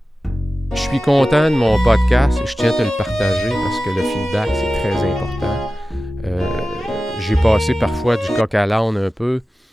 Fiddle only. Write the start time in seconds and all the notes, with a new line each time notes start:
0.72 F#4
1.18 A#4
1.66 B4
2.36 C#5
2.59 D#5
2.84 C#5
3.05 D#5
3.51 B4
3.96 B4
4.44 A#4
4.91 G#4
5.16 F#4
5.39 G#4
6.38 F4
6.86 G#4
7.35 A#4
8.05 C#5
8.27 D#5